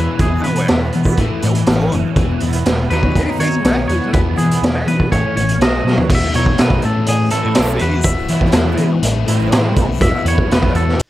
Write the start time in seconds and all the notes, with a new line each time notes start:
Already playing: E2 B2 E3 B4
0.19 E2 B2 E3 G#4, kick, closed hi-hat
0.44 E2 B2 E3 B3 B4, closed hi-hat
0.55 closed hi-hat
0.68 E2 B2 E3, snare, closed hi-hat
0.93 E2 B2 E3 B3, closed hi-hat
1.05 kick
1.17 A1 A2 E3 A3, kick, closed hi-hat
1.42 A2 E3, closed hi-hat
1.55 closed hi-hat
1.66 A1 A2 E3 C#4, snare, closed hi-hat
1.92 F#1 A2 E3, closed hi-hat
2.16 E1 E2 B2 E3, kick, closed hi-hat
2.40 E2 B2 B3, closed hi-hat
2.53 closed hi-hat
2.65 E1 E2 B2 E3, snare, closed hi-hat
2.90 D#2 D#3 F#3 B3 D#4 B4, snare, closed hi-hat
3.03 kick
3.15 D#2 D#3 B3 D#4, kick, closed hi-hat
3.39 D#3 F#3 B3 C#5, closed hi-hat
3.64 B1 D#3 B3 D#4, snare, closed hi-hat
3.88 E2 B2 E3 B3 C#5, closed hi-hat
4.13 E2 B2 E3 B3 B4, kick, closed hi-hat
4.38 E2 B2 E3 E4 G#4, closed hi-hat
4.51 closed hi-hat
4.62 E2 B2 B3, snare, closed hi-hat
4.87 E2 B2 E3 B3 B4, closed hi-hat
5.00 kick
5.12 A1 A2 E3 A3 C#4 C#5, kick, closed hi-hat
5.36 A1 A2 E3 C#4 C#5, closed hi-hat
5.49 closed hi-hat
5.59 B1 B2 F#3 B3 D#5, snare, closed hi-hat
5.84 B2 F#3, snare
5.97 floor tom
6.09 B2 F#3 A3 D#4 F#4, kick, crash
6.15 E5
6.34 B2 F#3 A3 B3 D#4 F#4 A4 C#5, closed hi-hat
6.46 kick
6.58 B2 F#3 A3 B3 D#4 F#4 A4 B4, snare, closed hi-hat
6.70 kick
6.82 A2 E3 A3 C#4 A4, closed hi-hat
7.06 A2 G#4, closed hi-hat
7.30 A2 C#4 E4 A4, closed hi-hat
7.34 A3
7.45 A2
7.55 B1 E3 A3 C#4 E4, snare, closed hi-hat
7.59 A4
7.79 E2 B2 E3 B3 E4 F#4 B4, closed hi-hat
7.84 E2
8.03 E2 B2 E3 B3 E4 E5, kick, closed hi-hat
8.08 F#4
8.28 E3 F#3 B3 E4 F#4, closed hi-hat
8.41 kick
8.52 E2 B2 E3 F#3 B3 E4 F#4, snare, closed hi-hat
8.77 E3, closed hi-hat
9.02 A1 A2 E3 A3 C4 E4, closed hi-hat
9.27 A2 E3 A3 C4 E4, closed hi-hat
9.41 A1
9.51 A2 E3 A3 C4 E4, snare, closed hi-hat
9.76 B1 A3 C4 E4, kick, closed hi-hat
10.00 E1 E2 B2 E3 B3 E4 F#4 E5, kick, closed hi-hat
10.25 E2 E3 F#3 B3 E4 F#4 C#5, closed hi-hat
10.38 kick
10.49 E1 E2 B2 E3 F#3 B3 B4, snare, closed hi-hat
10.53 E4 F#4
10.63 kick
10.74 E2 A4, closed hi-hat
10.88 snare
10.98 E1